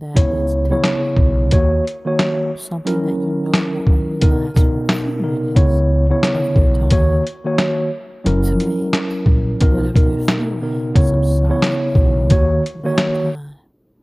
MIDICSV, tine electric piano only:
0, 0, Header, 1, 2, 480
1, 0, Start_track
1, 0, Tempo, 674157
1, 120, Time_signature, 4, 2, 24, 8
1, 9510, End_track
2, 0, Start_track
2, 0, Title_t, "Tine electric piano"
2, 0, Program_c, 0, 4
2, 106, Note_on_c, 0, 49, 95
2, 111, Note_on_c, 0, 59, 81
2, 116, Note_on_c, 0, 64, 86
2, 122, Note_on_c, 0, 73, 99
2, 465, Note_off_c, 0, 49, 0
2, 467, Note_off_c, 0, 59, 0
2, 470, Note_off_c, 0, 64, 0
2, 473, Note_off_c, 0, 73, 0
2, 497, Note_on_c, 0, 49, 92
2, 503, Note_on_c, 0, 59, 85
2, 508, Note_on_c, 0, 64, 87
2, 513, Note_on_c, 0, 73, 102
2, 1075, Note_off_c, 0, 49, 0
2, 1075, Note_on_c, 0, 51, 93
2, 1077, Note_off_c, 0, 59, 0
2, 1080, Note_off_c, 0, 64, 0
2, 1081, Note_on_c, 0, 58, 85
2, 1082, Note_off_c, 0, 73, 0
2, 1086, Note_on_c, 0, 66, 80
2, 1091, Note_on_c, 0, 73, 104
2, 1302, Note_off_c, 0, 51, 0
2, 1305, Note_off_c, 0, 58, 0
2, 1308, Note_off_c, 0, 66, 0
2, 1310, Note_off_c, 0, 73, 0
2, 1462, Note_on_c, 0, 51, 93
2, 1467, Note_on_c, 0, 58, 82
2, 1472, Note_on_c, 0, 66, 85
2, 1477, Note_on_c, 0, 73, 105
2, 1775, Note_off_c, 0, 51, 0
2, 1777, Note_off_c, 0, 58, 0
2, 1780, Note_off_c, 0, 66, 0
2, 1782, Note_off_c, 0, 73, 0
2, 2030, Note_on_c, 0, 54, 92
2, 2035, Note_on_c, 0, 61, 84
2, 2041, Note_on_c, 0, 64, 83
2, 2046, Note_on_c, 0, 70, 107
2, 2992, Note_on_c, 0, 47, 90
2, 2995, Note_off_c, 0, 54, 0
2, 2997, Note_off_c, 0, 61, 0
2, 2997, Note_on_c, 0, 59, 87
2, 2999, Note_off_c, 0, 70, 0
2, 3000, Note_off_c, 0, 64, 0
2, 3002, Note_on_c, 0, 63, 89
2, 3007, Note_on_c, 0, 70, 98
2, 3160, Note_off_c, 0, 47, 0
2, 3163, Note_off_c, 0, 59, 0
2, 3166, Note_off_c, 0, 63, 0
2, 3168, Note_off_c, 0, 70, 0
2, 3236, Note_on_c, 0, 47, 98
2, 3241, Note_on_c, 0, 59, 77
2, 3247, Note_on_c, 0, 63, 83
2, 3252, Note_on_c, 0, 70, 96
2, 3688, Note_off_c, 0, 47, 0
2, 3691, Note_off_c, 0, 59, 0
2, 3693, Note_off_c, 0, 63, 0
2, 3696, Note_off_c, 0, 70, 0
2, 3714, Note_on_c, 0, 47, 77
2, 3719, Note_on_c, 0, 59, 67
2, 3724, Note_on_c, 0, 63, 67
2, 3729, Note_on_c, 0, 70, 80
2, 3942, Note_off_c, 0, 47, 0
2, 3944, Note_off_c, 0, 59, 0
2, 3946, Note_on_c, 0, 49, 92
2, 3947, Note_off_c, 0, 63, 0
2, 3949, Note_off_c, 0, 70, 0
2, 3951, Note_on_c, 0, 59, 82
2, 3957, Note_on_c, 0, 64, 87
2, 3961, Note_on_c, 0, 73, 103
2, 4305, Note_off_c, 0, 49, 0
2, 4308, Note_off_c, 0, 59, 0
2, 4310, Note_off_c, 0, 64, 0
2, 4313, Note_off_c, 0, 73, 0
2, 4337, Note_on_c, 0, 49, 94
2, 4343, Note_on_c, 0, 59, 90
2, 4348, Note_on_c, 0, 64, 84
2, 4353, Note_on_c, 0, 73, 100
2, 4915, Note_off_c, 0, 49, 0
2, 4916, Note_on_c, 0, 51, 92
2, 4918, Note_off_c, 0, 59, 0
2, 4920, Note_off_c, 0, 64, 0
2, 4921, Note_on_c, 0, 58, 87
2, 4923, Note_off_c, 0, 73, 0
2, 4926, Note_on_c, 0, 66, 78
2, 4932, Note_on_c, 0, 73, 108
2, 5143, Note_off_c, 0, 51, 0
2, 5145, Note_off_c, 0, 58, 0
2, 5148, Note_off_c, 0, 66, 0
2, 5151, Note_off_c, 0, 73, 0
2, 5302, Note_on_c, 0, 51, 92
2, 5307, Note_on_c, 0, 58, 84
2, 5312, Note_on_c, 0, 66, 84
2, 5318, Note_on_c, 0, 73, 105
2, 5615, Note_off_c, 0, 51, 0
2, 5617, Note_off_c, 0, 58, 0
2, 5620, Note_off_c, 0, 66, 0
2, 5622, Note_off_c, 0, 73, 0
2, 5869, Note_on_c, 0, 54, 97
2, 5874, Note_on_c, 0, 61, 86
2, 5879, Note_on_c, 0, 64, 84
2, 5885, Note_on_c, 0, 70, 103
2, 6832, Note_on_c, 0, 47, 89
2, 6834, Note_off_c, 0, 54, 0
2, 6837, Note_off_c, 0, 61, 0
2, 6837, Note_on_c, 0, 59, 86
2, 6838, Note_off_c, 0, 70, 0
2, 6839, Note_off_c, 0, 64, 0
2, 6842, Note_on_c, 0, 63, 88
2, 6847, Note_on_c, 0, 70, 95
2, 7000, Note_off_c, 0, 47, 0
2, 7003, Note_off_c, 0, 59, 0
2, 7006, Note_off_c, 0, 63, 0
2, 7008, Note_off_c, 0, 70, 0
2, 7076, Note_on_c, 0, 47, 97
2, 7082, Note_on_c, 0, 59, 77
2, 7086, Note_on_c, 0, 63, 82
2, 7092, Note_on_c, 0, 70, 95
2, 7528, Note_off_c, 0, 47, 0
2, 7531, Note_off_c, 0, 59, 0
2, 7533, Note_off_c, 0, 63, 0
2, 7536, Note_off_c, 0, 70, 0
2, 7554, Note_on_c, 0, 47, 74
2, 7559, Note_on_c, 0, 59, 67
2, 7564, Note_on_c, 0, 63, 65
2, 7569, Note_on_c, 0, 70, 78
2, 7782, Note_off_c, 0, 47, 0
2, 7785, Note_off_c, 0, 59, 0
2, 7787, Note_off_c, 0, 63, 0
2, 7787, Note_on_c, 0, 49, 92
2, 7790, Note_off_c, 0, 70, 0
2, 7792, Note_on_c, 0, 59, 83
2, 7798, Note_on_c, 0, 64, 88
2, 7803, Note_on_c, 0, 73, 101
2, 8146, Note_off_c, 0, 49, 0
2, 8148, Note_off_c, 0, 59, 0
2, 8151, Note_off_c, 0, 64, 0
2, 8153, Note_off_c, 0, 73, 0
2, 8179, Note_on_c, 0, 49, 93
2, 8185, Note_on_c, 0, 59, 88
2, 8190, Note_on_c, 0, 64, 87
2, 8195, Note_on_c, 0, 73, 98
2, 8755, Note_off_c, 0, 49, 0
2, 8756, Note_on_c, 0, 51, 94
2, 8758, Note_off_c, 0, 59, 0
2, 8761, Note_off_c, 0, 64, 0
2, 8762, Note_on_c, 0, 58, 86
2, 8763, Note_off_c, 0, 73, 0
2, 8766, Note_on_c, 0, 66, 78
2, 8772, Note_on_c, 0, 73, 100
2, 8983, Note_off_c, 0, 51, 0
2, 8986, Note_off_c, 0, 58, 0
2, 8988, Note_off_c, 0, 66, 0
2, 8991, Note_off_c, 0, 73, 0
2, 9142, Note_on_c, 0, 51, 96
2, 9148, Note_on_c, 0, 58, 85
2, 9153, Note_on_c, 0, 66, 83
2, 9158, Note_on_c, 0, 73, 108
2, 9455, Note_off_c, 0, 51, 0
2, 9458, Note_off_c, 0, 58, 0
2, 9460, Note_off_c, 0, 66, 0
2, 9463, Note_off_c, 0, 73, 0
2, 9510, End_track
0, 0, End_of_file